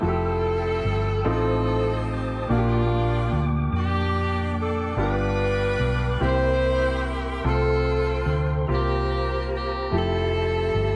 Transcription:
0.00 0.81 F1 medium
0.00 1.26 F3 medium
0.00 1.25 A3 medium
0.00 1.25 E4 medium
0.00 0.08 F#4 soft
0.00 1.25 A4 medium
0.00 1.25 G5 medium
0.00 1.25 E6 medium
0.05 1.24 C4 medium
0.05 1.24 E4 medium
0.05 1.29 G4 medium
0.05 1.27 A4 medium
0.85 1.23 G1 medium
1.25 2.46 A1 medium
1.25 2.45 A2 medium
1.25 2.49 C4 medium
1.25 2.49 D#4 medium
1.25 2.49 F4 medium
1.25 2.50 A4 medium
1.25 2.48 C5 medium
1.25 2.48 A5 medium
1.25 2.48 D#6 medium
1.29 2.48 C4 medium
1.29 2.47 D#4 medium
1.29 2.07 A4 medium
2.12 2.51 G4 medium
2.48 3.28 A#1 medium
2.48 3.70 A#2 medium
2.48 4.94 A#3 medium
2.48 4.93 A#3 medium
2.48 4.93 D4 medium
2.48 3.59 D4 medium
2.48 4.94 F4 medium
2.48 3.48 F4 medium
2.48 2.57 F#4 medium
2.48 7.40 G5 medium
2.48 4.95 D6 medium
2.58 4.97 G4 medium
3.33 3.70 D2 medium
3.73 4.93 F2 medium
3.73 4.94 D4 medium
3.77 4.54 G4 loud
4.59 4.99 A4 medium
4.97 5.75 G1 loud
4.97 6.17 G2 medium
4.97 6.21 B3 medium
4.97 6.21 D4 medium
4.97 6.18 D4 medium
4.97 6.21 F4 medium
4.97 6.18 F4 medium
4.97 6.20 G4 medium
4.97 6.21 B4 medium
4.97 6.19 B4 loud
4.97 6.21 D6 medium
5.80 6.18 B1 medium
6.20 7.41 C2 medium
6.20 7.41 C3 medium
6.20 7.44 A#3 medium
6.20 7.43 C4 medium
6.20 7.45 E4 medium
6.20 7.42 E4 medium
6.20 7.45 G4 medium
6.20 7.42 G4 medium
6.20 7.43 A#4 medium
6.20 7.44 E5 medium
6.20 8.66 C6 medium
6.25 7.05 C5 loud
7.06 7.46 A#4 medium
7.44 8.23 C2 medium
7.44 8.64 C3 medium
7.44 8.68 A3 medium
7.44 8.67 C4 medium
7.44 8.65 C4 medium
7.44 8.67 F4 medium
7.44 8.65 F4 medium
7.44 8.68 A4 medium
7.44 9.90 C5 medium
7.48 8.43 A4 loud
8.26 8.64 D2 medium
8.67 9.88 C2 medium
8.67 9.88 C3 medium
8.67 9.92 A#3 medium
8.67 9.89 A#3 medium
8.67 9.92 C4 medium
8.67 9.92 F4 medium
8.67 10.95 G4 medium
8.67 9.92 G4 medium
8.67 9.90 A#5 medium
8.71 9.48 G4 medium
9.55 9.91 G4 medium
9.90 10.70 F1 medium
9.90 10.95 F3 medium
9.90 10.95 A3 medium
9.90 10.95 E4 medium
9.90 10.95 G4 medium
9.90 10.95 E5 medium
9.90 10.95 A5 medium
9.95 10.95 C4 medium
9.95 10.95 E4 medium
9.95 10.95 A4 loud
10.75 10.95 G1 medium

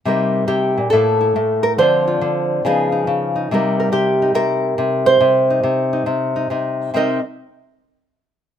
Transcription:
0.05 0.46 C3 medium
0.05 0.90 G3 soft
0.05 0.92 A#3 soft
0.05 0.91 D#4 soft
0.05 0.47 A#4 soft
0.47 0.77 C3 medium
0.47 0.90 G4 medium
0.78 0.92 A#2 medium
0.90 1.35 A2 medium
0.90 1.76 A3 soft
0.90 1.79 A#3 soft
0.90 1.62 A4 medium
0.94 1.19 E4 soft
1.21 1.76 E4 soft
1.36 1.77 A2 medium
1.63 1.72 A#4 medium
1.78 2.20 D3 medium
1.78 2.64 F3 soft
1.78 2.63 C4 soft
1.78 2.06 F4 soft
1.78 2.64 C5 medium
2.08 2.63 F4 soft
2.21 2.62 D3 medium
2.65 3.06 C#3 medium
2.65 3.50 F3 soft
2.65 3.49 B3 soft
2.65 2.92 D#4 soft
2.65 3.50 G#4 medium
2.92 3.35 D#4 soft
3.07 3.48 C#3 medium
3.36 3.53 D#4 soft
3.51 3.92 C3 medium
3.51 6.94 G3 soft
3.51 6.94 A#3 soft
3.51 4.22 D#4 soft
3.51 3.79 A#4 soft
3.80 3.92 A#4 soft
3.92 4.34 C3 medium
3.92 4.35 G4 medium
4.22 5.50 D#4 soft
4.35 4.78 C3 medium
4.35 5.06 A#4 medium
4.78 5.20 C3 medium
5.06 6.92 C5 medium
5.20 5.62 C3 medium
5.50 5.92 D#4 soft
5.63 6.05 C3 medium
5.93 6.35 D#4 soft
6.06 6.49 C3 medium
6.36 6.50 D#4 soft
6.50 6.92 C3 medium
6.50 6.91 D#4 soft
6.94 7.19 C3 medium
6.94 7.19 C4 medium
6.94 7.20 D#4 medium
6.94 7.20 A#4 medium
6.94 7.21 D#5 medium

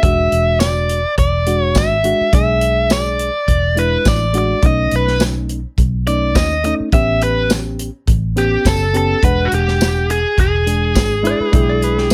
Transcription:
0.03 0.27 E1 medium
0.03 0.98 G#3 medium
0.03 0.99 D4 medium
0.03 0.99 F#4 medium
0.03 0.60 E5 medium
0.03 kick loud
0.03 closed hi-hat medium
0.32 1.04 E1 medium
0.32 closed hi-hat medium
0.60 1.14 D5 medium
0.60 snare loud
0.60 closed hi-hat medium
0.60 tambourine loud
0.89 closed hi-hat medium
1.18 1.75 E1 medium
1.18 1.61 D5 medium
1.18 kick medium
1.18 closed hi-hat medium
1.46 1.94 G#3 medium
1.46 1.95 D4 medium
1.46 1.95 F#4 medium
1.46 closed hi-hat medium
1.61 1.77 C#5 medium
1.75 2.12 G#1 medium
1.75 2.33 E5 medium
1.75 kick medium
1.75 snare medium
1.75 closed hi-hat medium
1.75 tambourine loud
2.04 2.28 G#3 medium
2.04 2.28 D4 medium
2.04 2.29 F#4 medium
2.04 closed hi-hat medium
2.21 muted fingered electric bass stroke soft
2.32 3.29 B1 medium
2.32 3.28 G#3 medium
2.32 3.29 D4 medium
2.32 3.29 G#4 medium
2.32 2.92 E5 loud
2.32 kick loud
2.32 closed hi-hat medium
2.61 closed hi-hat medium
2.90 3.80 D5 medium
2.90 snare loud
2.90 closed hi-hat medium
2.90 tambourine medium
3.19 closed hi-hat medium
3.48 3.96 E1 medium
3.48 kick medium
3.48 closed hi-hat medium
3.75 4.24 G#3 medium
3.75 4.25 D4 medium
3.75 4.25 E4 medium
3.75 4.07 B4 medium
3.75 closed hi-hat medium
4.05 4.53 A1 medium
4.05 4.36 D5 medium
4.05 kick medium
4.05 snare loud
4.05 closed hi-hat medium
4.05 tambourine medium
4.33 4.58 G#3 medium
4.33 4.58 D4 medium
4.33 4.58 F#4 medium
4.33 closed hi-hat medium
4.38 4.65 D5 medium
4.62 4.87 B1 loud
4.62 5.58 A3 medium
4.62 5.59 C#4 medium
4.62 5.59 D#4 medium
4.62 4.94 D#5 medium
4.62 kick loud
4.62 closed hi-hat medium
4.91 5.63 B1 medium
4.91 closed hi-hat medium
4.96 5.20 B4 medium
5.07 snare soft
5.20 snare loud
5.20 closed hi-hat medium
5.20 tambourine loud
5.49 closed hi-hat soft
5.78 6.36 B1 medium
5.78 kick medium
5.78 closed hi-hat medium
6.06 6.54 A3 medium
6.06 6.55 C#4 medium
6.06 6.55 D#4 medium
6.06 6.36 D5 medium
6.06 closed hi-hat medium
6.35 6.72 D#2 medium
6.35 6.64 D#5 medium
6.35 kick medium
6.35 snare loud
6.35 closed hi-hat medium
6.35 tambourine medium
6.64 6.88 A3 medium
6.64 6.88 C#4 medium
6.64 6.89 D#4 medium
6.64 6.73 D#5 medium
6.64 closed hi-hat medium
6.80 muted fingered electric bass stroke soft
6.92 7.88 A1 medium
6.92 7.88 B3 medium
6.92 7.89 C#4 medium
6.92 7.89 G4 medium
6.92 7.20 E5 loud
6.92 kick loud
6.92 closed hi-hat medium
7.21 7.49 B4 medium
7.21 closed hi-hat medium
7.50 snare loud
7.50 closed hi-hat medium
7.50 tambourine loud
7.79 closed hi-hat medium
8.07 8.56 A1 medium
8.07 kick medium
8.07 closed hi-hat medium
8.36 8.84 B3 medium
8.36 8.85 C#4 medium
8.36 8.85 G4 medium
8.36 8.67 G4 medium
8.36 closed hi-hat medium
8.65 9.13 F#1 medium
8.65 8.96 A4 medium
8.65 kick medium
8.65 snare loud
8.65 closed hi-hat medium
8.65 tambourine loud
8.93 9.18 B3 medium
8.93 9.18 C#4 medium
8.93 9.18 G4 medium
8.93 9.24 A4 medium
8.93 closed hi-hat medium
9.23 9.47 E1 loud
9.23 10.18 G#3 medium
9.23 10.19 D4 medium
9.23 9.46 B4 loud
9.23 10.19 F#5 medium
9.23 kick loud
9.23 closed hi-hat medium
9.45 9.52 F#4 medium
9.52 10.24 E1 medium
9.52 10.11 G4 medium
9.52 closed hi-hat medium
9.68 snare soft
9.81 snare loud
9.81 closed hi-hat medium
9.81 tambourine loud
10.10 10.39 G#4 medium
10.10 closed hi-hat medium
10.38 10.96 E1 medium
10.38 12.13 G#4 medium
10.38 kick medium
10.38 closed hi-hat medium
10.66 11.14 G#3 medium
10.66 11.15 D4 medium
10.66 11.15 G#4 medium
10.66 closed hi-hat medium
10.95 11.32 G#1 medium
10.95 kick medium
10.95 snare loud
10.95 closed hi-hat medium
10.95 tambourine loud
11.23 11.47 G#3 medium
11.23 11.48 D4 medium
11.23 11.48 E4 medium
11.23 closed hi-hat medium
11.27 11.40 D5 medium
11.40 11.53 B4 medium
11.40 muted fingered electric bass stroke soft
11.52 12.13 B1 medium
11.52 12.13 G#3 medium
11.52 12.13 D4 medium
11.52 12.13 E4 medium
11.52 11.69 G4 medium
11.52 kick loud
11.52 closed hi-hat medium
11.69 11.82 D5 medium
11.82 11.97 B4 medium
11.82 closed hi-hat medium
11.98 12.11 G4 medium
11.98 snare soft
12.10 closed hi-hat medium
12.10 tambourine loud

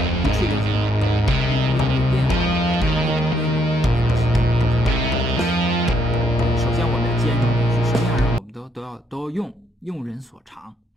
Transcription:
0.00 0.22 F1 loud
0.00 0.24 F2 loud
0.24 1.24 G#1 medium
0.24 1.26 G#2 loud
0.24 8.38 G#3 medium
0.24 8.38 D#4 medium
0.24 8.38 A#4 medium
0.24 kick loud
0.24 floor tom medium
0.51 floor tom medium
1.02 floor tom medium
1.26 2.26 C2 loud
1.26 2.28 C3 loud
1.26 kick loud
1.79 floor tom medium
1.79 mid tom medium
2.29 2.78 F2 medium
2.29 2.79 F3 loud
2.29 kick loud
2.29 floor tom medium
2.29 mid tom medium
2.82 3.29 D#2 loud
2.82 3.32 D#3 loud
2.82 kick loud
3.33 3.80 D#2 medium
3.33 3.82 D#3 loud
3.84 4.82 A#1 loud
3.84 4.85 A#2 loud
3.84 kick loud
3.84 floor tom medium
4.10 floor tom medium
4.35 kick loud
4.35 floor tom medium
4.61 floor tom medium
4.85 5.34 C2 medium
4.85 5.35 C3 loud
4.85 kick medium
4.85 mid tom medium
5.12 floor tom medium
5.37 5.85 F2 medium
5.37 5.87 F3 loud
5.37 snare medium
5.88 8.38 A#1 medium
5.88 8.38 A#2 loud
5.88 kick loud
5.88 floor tom medium
5.88 mid tom medium
6.14 floor tom medium
6.39 floor tom medium
7.42 high tom medium
7.95 snare medium
8.18 kick medium

